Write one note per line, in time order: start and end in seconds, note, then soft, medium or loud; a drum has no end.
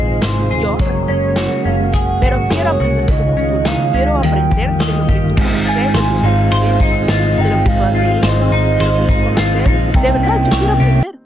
0.00 0.19 A#1 medium
0.00 0.80 G#2 medium
0.00 0.76 C3 medium
0.00 0.76 D#3 medium
0.00 4.19 G#3 soft
0.00 0.85 D#4 medium
0.00 0.77 F4 medium
0.00 0.50 G#4 medium
0.00 0.21 C5 medium
0.00 0.19 D#5 medium
0.22 0.51 G#1 medium
0.22 0.85 C5 medium
0.22 snare loud
0.22 closed hi-hat medium
0.51 0.77 D#1 medium
0.51 1.37 G#4 soft
0.79 1.05 F#1 medium
0.79 3.06 C#3 medium
0.79 3.08 F#3 medium
0.79 3.06 A#3 medium
0.79 3.06 F#4 medium
0.79 1.07 C#5 medium
0.79 kick loud
0.79 closed hi-hat medium
1.08 1.46 F#1 medium
1.08 1.65 C#4 medium
1.08 1.62 C#5 medium
1.36 2.22 F#4 medium
1.36 snare loud
1.36 closed hi-hat medium
1.65 1.91 F#1 medium
1.65 3.14 C#4 medium
1.65 1.95 F5 medium
1.93 2.19 F#1 medium
1.93 2.50 G#4 medium
1.93 2.54 F#5 loud
1.93 kick medium
1.93 closed hi-hat medium
2.22 2.48 G#1 medium
2.22 2.79 F#4 soft
2.22 kick medium
2.50 2.76 F#1 medium
2.50 3.14 G#4 medium
2.50 3.12 C#5 medium
2.50 snare loud
2.50 closed hi-hat medium
2.80 3.05 C2 medium
2.80 3.14 F#4 soft
3.08 3.33 C#2 loud
3.08 4.22 C#3 medium
3.08 4.21 D#3 medium
3.08 4.22 C#4 medium
3.08 4.22 F4 medium
3.08 3.69 D#5 medium
3.08 kick medium
3.08 closed hi-hat medium
3.36 3.74 C#2 medium
3.36 3.93 C#4 medium
3.65 4.51 D#4 medium
3.65 4.27 F5 loud
3.65 snare medium
3.65 closed hi-hat medium
3.94 4.19 C#2 medium
3.94 4.29 C#4 medium
4.22 4.48 D#2 medium
4.22 5.37 D#3 medium
4.22 5.35 D#3 medium
4.22 5.36 G3 medium
4.22 5.36 A#3 medium
4.22 5.35 F4 medium
4.22 5.10 G5 medium
4.22 closed hi-hat medium
4.51 4.79 F2 medium
4.51 5.07 G4 soft
4.51 kick medium
4.79 5.05 D#2 medium
4.79 5.69 D#5 medium
4.79 snare loud
4.79 closed hi-hat medium
5.09 5.34 G1 medium
5.09 5.43 G4 soft
5.09 kick medium
5.36 5.87 G#1 loud
5.36 7.64 G#2 medium
5.36 9.90 D#3 medium
5.36 9.90 G#3 medium
5.36 9.90 C4 medium
5.36 9.90 F4 medium
5.36 kick loud
5.36 crash loud
5.66 7.08 F4 medium
5.66 6.27 G#5 loud
5.94 6.19 G#1 medium
5.94 6.51 C5 medium
5.94 snare medium
5.94 ride medium
5.94 tambourine medium
6.23 6.48 G#1 loud
6.23 6.80 D#4 medium
6.23 6.85 F5 medium
6.52 6.77 G#1 loud
6.52 8.23 C5 medium
6.52 ride medium
6.80 7.05 G#1 loud
6.80 7.36 D#4 medium
6.80 7.10 D#5 medium
6.80 kick medium
7.08 7.34 G#1 medium
7.08 7.93 F4 medium
7.08 7.42 D#5 medium
7.08 snare loud
7.08 ride medium
7.08 tambourine medium
7.37 7.62 G1 medium
7.37 8.51 D#4 medium
7.37 7.69 G5 loud
7.66 8.16 G#1 loud
7.66 9.94 G#2 medium
7.66 7.95 F5 loud
7.66 kick loud
7.66 ride medium
7.95 9.37 F4 medium
7.95 8.28 F5 medium
8.23 8.48 G#1 loud
8.23 8.80 C5 medium
8.23 9.67 D#5 medium
8.23 snare loud
8.23 ride medium
8.23 tambourine medium
8.51 8.76 G#1 loud
8.51 9.08 D#4 medium
8.80 9.05 G#1 loud
8.80 10.51 C5 medium
8.80 ride medium
9.09 9.65 D#4 medium
9.09 kick medium
9.37 9.63 G#1 loud
9.37 10.00 F4 medium
9.37 snare loud
9.37 ride medium
9.37 tambourine medium
9.66 9.91 A#1 loud
9.66 10.00 D#4 medium
9.66 kick medium
9.94 10.45 C2 loud
9.94 11.03 C3 loud
9.94 11.03 C3 medium
9.94 11.03 A#3 medium
9.94 11.03 C#4 medium
9.94 11.03 E4 medium
9.94 11.03 G5 loud
9.94 kick loud
9.94 ride soft
10.23 11.03 E4 medium
10.51 10.77 C2 loud
10.51 11.03 C#5 medium
10.51 snare loud
10.51 ride medium
10.51 tambourine medium
10.80 11.03 C2 loud
10.80 11.03 G4 medium